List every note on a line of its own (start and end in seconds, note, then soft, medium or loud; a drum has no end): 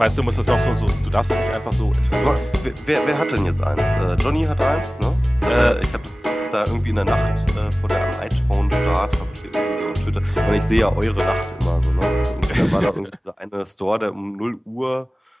0.05 0.45 F#1 loud
0.05 closed hi-hat medium
0.47 0.86 G#1 medium
0.47 0.68 E4 medium
0.47 0.68 F#4 medium
0.47 0.68 A4 medium
0.47 0.68 C#5 loud
0.47 0.68 E5 loud
0.47 closed hi-hat medium
0.88 1.49 F#1 medium
0.88 kick loud
0.88 cross-stick loud
0.88 closed hi-hat medium
1.12 closed hi-hat soft
1.30 1.50 E4 medium
1.30 1.50 F#4 medium
1.30 1.50 A4 medium
1.30 1.51 C#5 loud
1.30 1.51 E5 medium
1.30 closed hi-hat medium
1.53 closed hi-hat soft
1.72 2.10 B1 loud
1.72 closed hi-hat medium
1.94 closed hi-hat soft
2.12 2.34 B1 medium
2.12 2.32 D#4 medium
2.12 2.32 G#4 medium
2.12 2.33 G#4 medium
2.12 2.33 B4 medium
2.12 2.33 D#5 medium
2.12 closed hi-hat medium
2.36 2.43 B4 soft
2.36 2.43 D#5 soft
2.36 closed hi-hat medium
2.54 kick loud
2.54 cross-stick loud
2.54 closed hi-hat medium
2.77 closed hi-hat medium
2.95 3.15 D#4 medium
2.95 3.15 G#4 medium
2.95 3.15 B4 medium
2.95 3.16 B4 medium
2.95 3.16 D#5 medium
2.95 closed hi-hat medium
3.18 3.31 D#4 soft
3.18 3.30 G#4 medium
3.18 3.30 B4 medium
3.37 3.75 F#1 loud
3.37 closed hi-hat medium
3.77 4.16 G#1 medium
3.77 3.97 E4 medium
3.77 3.97 F#4 medium
3.77 3.98 A4 medium
3.77 3.98 C#5 medium
3.77 3.98 E5 medium
3.77 closed hi-hat medium
4.18 4.79 F#1 medium
4.18 kick loud
4.18 cross-stick loud
4.18 closed hi-hat medium
4.43 closed hi-hat soft
4.59 4.80 E4 medium
4.59 4.80 F#4 medium
4.59 4.80 A4 medium
4.59 4.81 C#5 medium
4.59 4.81 E5 medium
4.59 closed hi-hat medium
4.84 closed hi-hat soft
5.02 5.40 B1 medium
5.02 closed hi-hat medium
5.24 closed hi-hat soft
5.42 5.64 B1 medium
5.42 5.62 D#4 medium
5.42 5.62 G#4 medium
5.42 5.63 G#4 medium
5.42 5.62 B4 medium
5.42 5.63 B4 medium
5.42 5.63 D#5 medium
5.42 closed hi-hat medium
5.66 5.73 B4 soft
5.66 5.73 D#5 soft
5.66 closed hi-hat medium
5.84 kick loud
5.84 cross-stick loud
5.84 closed hi-hat medium
6.06 closed hi-hat soft
6.24 6.45 D#4 medium
6.24 6.44 G#4 medium
6.24 6.45 G#4 medium
6.24 6.45 B4 medium
6.24 6.46 B4 medium
6.24 6.45 D#5 medium
6.24 cross-stick medium
6.24 closed hi-hat medium
6.66 7.05 F#1 loud
6.66 closed hi-hat medium
7.06 7.46 G#1 medium
7.06 7.27 E4 medium
7.06 7.27 F#4 medium
7.06 7.27 A4 medium
7.06 7.28 A4 medium
7.06 7.28 C#5 medium
7.06 7.27 E5 loud
7.06 closed hi-hat medium
7.48 8.08 F#1 medium
7.48 kick loud
7.48 cross-stick loud
7.48 closed hi-hat medium
7.72 closed hi-hat soft
7.89 8.09 E4 medium
7.89 8.09 F#4 medium
7.89 8.10 A4 medium
7.89 8.10 C#5 medium
7.89 8.10 E5 loud
7.89 closed hi-hat medium
8.12 closed hi-hat soft
8.31 8.69 B1 medium
8.31 closed hi-hat medium
8.53 closed hi-hat soft
8.71 8.94 B1 medium
8.71 8.92 D#4 medium
8.71 8.91 G#4 medium
8.71 8.92 G#4 medium
8.71 8.92 B4 medium
8.71 8.93 B4 loud
8.71 8.92 D#5 medium
8.71 closed hi-hat medium
8.95 9.02 B4 soft
8.95 9.02 D#5 soft
8.95 closed hi-hat medium
9.13 kick loud
9.13 cross-stick loud
9.13 closed hi-hat medium
9.35 closed hi-hat medium
9.53 9.74 D#4 medium
9.53 9.74 G#4 medium
9.53 9.74 B4 medium
9.53 9.75 B4 medium
9.53 9.75 D#5 medium
9.53 closed hi-hat medium
9.78 9.90 D#4 soft
9.78 9.90 G#4 medium
9.78 9.90 B4 medium
9.95 10.34 F#1 loud
9.95 closed hi-hat medium
10.36 10.75 G#1 medium
10.36 10.56 E4 medium
10.36 10.56 F#4 medium
10.36 10.57 A4 medium
10.36 10.57 C#5 medium
10.36 10.57 E5 medium
10.36 closed hi-hat medium
10.77 11.38 F#1 medium
10.77 kick loud
10.77 cross-stick loud
10.77 closed hi-hat medium
11.02 closed hi-hat soft
11.19 11.39 E4 medium
11.19 11.39 F#4 medium
11.19 11.39 A4 medium
11.19 11.39 A4 loud
11.19 11.39 C#5 medium
11.19 11.39 E5 loud
11.19 closed hi-hat medium
11.42 closed hi-hat soft
11.60 11.99 B1 loud
11.60 closed hi-hat loud
11.83 closed hi-hat soft
12.01 12.23 B1 medium
12.01 12.21 D#4 medium
12.01 12.21 G#4 medium
12.01 12.22 B4 medium
12.01 12.22 D#5 medium
12.01 closed hi-hat medium
12.25 12.32 B4 soft
12.25 12.32 D#5 soft
12.25 closed hi-hat medium
12.43 kick loud
12.43 cross-stick loud
12.43 closed hi-hat medium
12.65 closed hi-hat medium
12.83 12.89 D#4 medium
12.83 12.89 G#4 medium
12.83 12.89 B4 medium
12.83 12.89 D#5 medium
12.83 open hi-hat soft